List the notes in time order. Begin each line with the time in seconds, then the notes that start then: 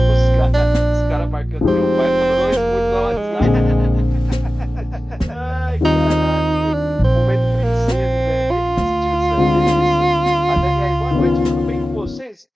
Already playing: A#1 F3 A#3 C4 D4 F4 G4
0.54 D4
0.74 snare, hi-hat pedal
1.61 F1 F3 G#3 D#4, brush sweep
1.66 C4 G4
2.52 snare, hi-hat pedal
2.57 A#3
3.12 muted upright bass stroke
3.18 G#3
3.40 A#1 D3 A#3 C4, brush sweep
3.45 G#4
4.31 snare, hi-hat pedal
5.20 D#2, brush sweep, snare
5.81 D#3 G3 C4 F4
5.85 D#4
6.09 snare, hi-hat pedal
6.74 D4
6.99 A#1, brush sweep
7.04 C4
7.63 A#3
7.88 snare, hi-hat pedal
7.92 C4
8.51 F4
8.77 D2, brush sweep, snare
9.37 D3 G#3 C4 F4
9.67 snare, hi-hat pedal
10.26 snare
10.56 C#2, brush sweep
11.11 D#3 B3
11.18 C#4 F4
11.45 snare, hi-hat pedal
12.05 muted upright bass stroke